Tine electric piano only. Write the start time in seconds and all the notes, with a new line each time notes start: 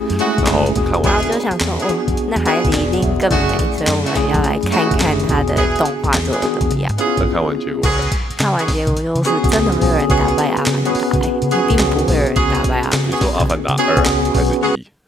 Already playing: A3 C#4 E4 G4 G#4
0.19 G#3 C#4 E4 G#4
0.26 A3
0.76 B3 D4 F#4 G#4
1.89 B3 D4 F#4 G#4
2.46 B3 D4 F#4 G#4
2.75 D5
2.94 F#5
3.03 E5
3.23 D5
3.31 A3 C#4 E4 G#4
4.16 A3 C#4 E4 G#4
4.72 A3 C#4 E4 G4
4.80 G#4
5.29 B3 D4 F#4 G#4
6.42 B3 D4 F#4 G#4
6.99 B3 C#4 E4 G#4
7.07 F4
9.25 B3 C#4 F#4 G#4
9.44 B3 C#4 F#4 G#4
9.82 B3 C#4 F#4 G#4
10.10 B3 C#4 F#4 B4
10.86 B3 C#4 F#4 B4
11.52 B3 C#4 F#4 G#4
11.80 B3 C#4 F#4 G#4
13.78 B3 C#4 F#4 G#4
13.97 B3 C#4 F#4 G#4
14.35 B3 C#4 F#4 B4
14.63 B3 C#4 F#4 G#4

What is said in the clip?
然后看完，然后就想说，哦，那海里一定更美，所以我们要来看看它的动画做的怎么样。那看完结果嘞？看完结果就是真的没有人打败阿凡达，哎，一定不会有人打败阿凡达。你说阿凡达二还是一？